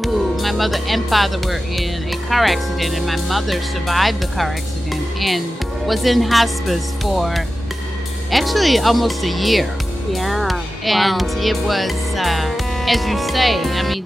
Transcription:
0.02 analog synth bass C#2, grand piano B3 D#4 F#4 A#4, kick, closed hi-hat
0.39 closed hi-hat
0.73 cross-stick, closed hi-hat
1.08 closed hi-hat
1.43 kick, closed hi-hat
1.78 kick, closed hi-hat
2.12 cross-stick, closed hi-hat
2.47 analog synth bass C#2, grand piano C#4 F4 G#4 C5, closed hi-hat
2.82 closed hi-hat
3.17 closed hi-hat
3.52 cross-stick, closed hi-hat
3.87 closed hi-hat
4.22 kick, closed hi-hat
4.57 closed hi-hat
4.92 cross-stick, closed hi-hat
5.27 closed hi-hat
5.60 analog synth bass C#2, grand piano C#4 F4 F#4 A#4, kick, closed hi-hat
5.96 closed hi-hat
6.31 cross-stick, closed hi-hat
6.66 closed hi-hat
7.01 kick, closed hi-hat
7.36 kick, closed hi-hat
7.71 cross-stick, closed hi-hat
8.06 closed hi-hat
8.39 analog synth bass C#2, grand piano C#4 D#4 F#4 G#4, closed hi-hat
8.48 grand piano A#4
8.75 closed hi-hat
9.10 cross-stick, closed hi-hat
9.45 closed hi-hat
9.80 kick, closed hi-hat
10.15 closed hi-hat
10.50 kick, crash
11.19 analog synth bass C#2, grand piano B3 D#4 F#4 A#4, kick, crash
11.55 closed hi-hat
11.89 analog synth bass C#2, cross-stick, closed hi-hat
12.24 analog synth bass C#2, tenor saxophone A#3, closed hi-hat
12.42 tenor saxophone A#3
12.59 analog synth bass C#2, tenor saxophone B3, kick, closed hi-hat
12.93 analog synth bass C#2, grand piano B3 D#4 F#4 A#4, kick, closed hi-hat
13.13 tenor saxophone C#4
13.29 analog synth bass C#2, cross-stick, closed hi-hat
13.63 analog synth bass C#2, grand piano C#3 G#3 C4 F4, tenor saxophone C4, closed hi-hat

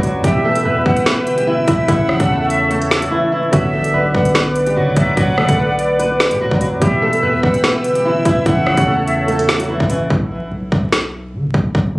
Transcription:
Already playing: 808-style bass B1, grand piano D3 F#3 B3 F#4, analog synth pad B4 D5 F#5 D6
0.03 nylon-string guitar F#3 F#4, closed hi-hat
0.14 808-style bass F#2
0.22 808-style bass E1, grand piano B2 E3 G3 E4, nylon-string guitar G3 G4, analog synth pad B4 E5 G5 E6, flute E5, kick, closed hi-hat
0.45 nylon-string guitar A3 A4
0.55 closed hi-hat
0.65 808-style bass E2, nylon-string guitar B3 B4
0.86 808-style bass E1, flute F#5, kick
0.96 closed hi-hat
1.06 nylon-string guitar B3 B4, snare
1.27 808-style bass G1, closed hi-hat
1.37 nylon-string guitar G3 G4, closed hi-hat
1.47 nylon-string guitar E3 E4
1.68 808-style bass E1, nylon-string guitar E3 E4, flute E5, kick, closed hi-hat
1.87 808-style bass A1, grand piano C#3 E3 A3 E4, nylon-string guitar E3 E4, analog synth pad C#5 E5 A5, flute F#5, kick, closed hi-hat
2.09 808-style bass A1, nylon-string guitar G3 G4, cross-stick
2.20 808-style bass E2, kick, closed hi-hat
2.30 nylon-string guitar A3 A4
2.50 flute E5, closed hi-hat
2.70 nylon-string guitar A3 A4, closed hi-hat
2.82 closed hi-hat
2.91 snare
3.02 nylon-string guitar F#3 F#4, closed hi-hat
3.11 nylon-string guitar E3 E4
3.32 nylon-string guitar E3 E4
3.51 808-style bass B1, grand piano D3 F#3 B3 F#4, nylon-string guitar F#3 F#4, analog synth pad B4 D5 F#5 D6, flute E5, kick, closed hi-hat
3.73 808-style bass A1, nylon-string guitar A3 A4
3.84 808-style bass B1, closed hi-hat
3.94 808-style bass B1, nylon-string guitar B3 B4
4.14 808-style bass B1, flute F#5, kick
4.25 closed hi-hat
4.34 nylon-string guitar B3 B4, snare
4.55 closed hi-hat
4.66 nylon-string guitar G3 G4, closed hi-hat
4.76 808-style bass D3, nylon-string guitar F#3 F#4
4.87 808-style bass B1
4.96 808-style bass B1, nylon-string guitar F#3 F#4, flute E5, kick, closed hi-hat
5.17 808-style bass B1, nylon-string guitar F#3 F#4, flute F#5, kick, closed hi-hat
5.38 808-style bass B2, nylon-string guitar A3 A4, cross-stick
5.49 808-style bass B1, kick, closed hi-hat
5.58 nylon-string guitar B3 B4
5.79 flute D5, closed hi-hat
5.99 nylon-string guitar B3 B4, closed hi-hat
6.20 snare
6.31 808-style bass B2, nylon-string guitar G3 G4, closed hi-hat
6.41 808-style bass B1, nylon-string guitar F#3 F#4
6.51 808-style bass B1, kick
6.61 nylon-string guitar F#3 F#4, closed hi-hat
6.72 808-style bass F#2
6.80 808-style bass E1, grand piano B2 E3 G3 E4, nylon-string guitar G3 G4, analog synth pad E5 G5 E6, flute E5, kick, closed hi-hat
7.02 nylon-string guitar A3 A4
7.13 closed hi-hat
7.23 808-style bass E2, nylon-string guitar B3 B4
7.43 808-style bass E1, flute F#5, kick
7.54 closed hi-hat
7.64 nylon-string guitar B3 B4, snare
7.84 808-style bass G1, closed hi-hat
7.95 nylon-string guitar G3 G4, closed hi-hat
8.05 nylon-string guitar E3 E4
8.25 808-style bass E1, nylon-string guitar E3 E4, flute E5, kick, closed hi-hat
8.44 808-style bass A1, grand piano C#3 E3 A3 E4, nylon-string guitar E3 E4, analog synth pad C#5 A5, flute F#5, kick, closed hi-hat
8.66 808-style bass A1, nylon-string guitar G3 G4, cross-stick
8.77 808-style bass E2, kick, closed hi-hat
8.88 nylon-string guitar A3 A4
9.07 flute E5, closed hi-hat
9.28 nylon-string guitar A3 A4, closed hi-hat
9.39 closed hi-hat
9.49 snare
9.59 nylon-string guitar F#3 F#4, closed hi-hat
9.68 nylon-string guitar E3 E4
9.80 808-style bass A1, kick
9.90 nylon-string guitar E3 E4, closed hi-hat
10.10 808-style bass B1, kick
10.31 808-style bass A1
10.42 808-style bass B1
10.52 808-style bass B1
10.72 808-style bass B1, kick
10.92 snare
11.34 808-style bass D3
11.45 808-style bass B1
11.54 808-style bass B1, kick
11.75 808-style bass B1, kick

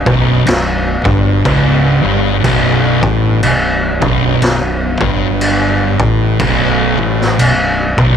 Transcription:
Already playing: synth drone F#3 B3 D4
0.06 fingered electric bass B0, distorted electric guitar B1, kick
0.46 fingered electric bass B0, distorted electric guitar B1, snare, crash
1.04 fingered electric bass G1, distorted electric guitar G2, kick
1.44 fingered electric bass C#1, distorted electric guitar C#2, kick, crash
2.02 fingered electric bass G1, distorted electric guitar G2
2.44 fingered electric bass B0, distorted electric guitar B1, kick, crash
3.03 fingered electric bass A1, distorted electric guitar A2, kick
3.43 fingered electric bass B0, distorted electric guitar B1, crash
4.01 fingered electric bass B0, distorted electric guitar B1, kick
4.41 fingered electric bass B0, distorted electric guitar B1, snare, crash
5.01 fingered electric bass G1, distorted electric guitar G2, kick
5.41 crash
6.00 fingered electric bass A1, distorted electric guitar A2, kick
6.39 fingered electric bass B0, distorted electric guitar B1, kick, crash
6.98 fingered electric bass A1, distorted electric guitar A2
7.21 snare
7.39 fingered electric bass B0, distorted electric guitar B1, crash
7.98 fingered electric bass B0, distorted electric guitar B1, kick

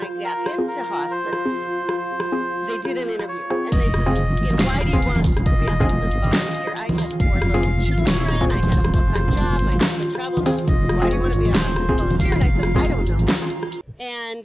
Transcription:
Already playing: ambient pad F4 F5
0.02 cross-stick
0.25 melodica A#4
0.46 melodica C5, cross-stick
0.58 synth stab C4 F4 G#4
0.68 melodica A#4
1.11 melodica C5
1.33 cross-stick
1.45 synth stab C4 F4 G#4
1.89 cross-stick
1.98 melodica C5
2.20 cross-stick
2.32 synth stab C4 F4 G#4
2.85 cross-stick
3.19 cross-stick
3.29 melodica C#5
3.50 synth stab C4 F4 G#4, cross-stick
3.72 wobble bass F1, ambient pad F4 F5, melodica D#5, kick, closed hi-hat, crash
3.94 cross-stick, closed hi-hat
4.06 synth stab C4 F4 G#4
4.16 closed hi-hat
4.37 wobble bass G#1, closed hi-hat
4.50 closed hi-hat, high conga
4.59 wobble bass D#1, melodica F5, snare, clap, closed hi-hat
4.81 cross-stick, closed hi-hat
4.93 synth stab C4 F4 G#4, kick
5.02 closed hi-hat
5.15 closed hi-hat, high conga
5.24 kick, open hi-hat
5.37 cross-stick, closed hi-hat
5.46 wobble bass F1, melodica D#5, kick, closed hi-hat
5.68 cross-stick, closed hi-hat
5.80 synth stab C4 F4 G#4, kick, low conga
5.89 closed hi-hat
6.11 wobble bass G#1, closed hi-hat
6.24 closed hi-hat, high conga
6.33 cross-stick, snare, clap, closed hi-hat
6.55 closed hi-hat
6.67 cross-stick
6.76 closed hi-hat
6.89 closed hi-hat, high conga
6.98 cross-stick, open hi-hat
7.11 closed hi-hat
7.20 wobble bass F1, melodica F5, kick, closed hi-hat
7.42 cross-stick, closed hi-hat
7.54 synth stab C4 F4 G#4
7.63 closed hi-hat
7.85 wobble bass G#1, melodica F5, closed hi-hat
7.97 closed hi-hat, high conga
8.07 wobble bass D#1, melodica C#5, snare, clap, closed hi-hat
8.28 cross-stick, closed hi-hat
8.41 synth stab C4 F4 G#4, kick
8.50 melodica C5, closed hi-hat
8.63 closed hi-hat, high conga
8.72 kick, open hi-hat
8.85 cross-stick, closed hi-hat
8.94 wobble bass F1, melodica C5, kick, closed hi-hat
9.15 cross-stick, closed hi-hat
9.28 kick, low conga
9.37 closed hi-hat
9.59 wobble bass G#1, closed hi-hat
9.72 closed hi-hat, high conga
9.81 cross-stick, snare, clap, closed hi-hat
10.03 closed hi-hat
10.15 cross-stick
10.24 closed hi-hat
10.37 closed hi-hat, high conga
10.46 synth stab C4 F4 G#4, cross-stick, open hi-hat
10.59 closed hi-hat
10.68 wobble bass F1, melodica D#5, ambient pad A#5, kick, closed hi-hat
10.89 cross-stick, closed hi-hat
11.02 synth stab C4 F4 G#4
11.11 melodica C#5, closed hi-hat
11.33 wobble bass G#1, closed hi-hat
11.45 closed hi-hat, high conga
11.55 wobble bass D#1, melodica C5, snare, clap, closed hi-hat
11.76 cross-stick, closed hi-hat
11.89 synth stab C4 F4 G#4, kick
11.98 closed hi-hat
12.11 closed hi-hat, high conga
12.20 melodica F5, kick, open hi-hat
12.32 cross-stick, closed hi-hat
12.41 wobble bass F1, kick, closed hi-hat
12.63 cross-stick, closed hi-hat
12.75 synth stab C4 F4 G#4, kick, low conga
12.85 closed hi-hat
13.07 wobble bass G#1, closed hi-hat
13.19 closed hi-hat, high conga
13.28 cross-stick, snare, clap, closed hi-hat
13.50 closed hi-hat
13.63 cross-stick
13.72 closed hi-hat

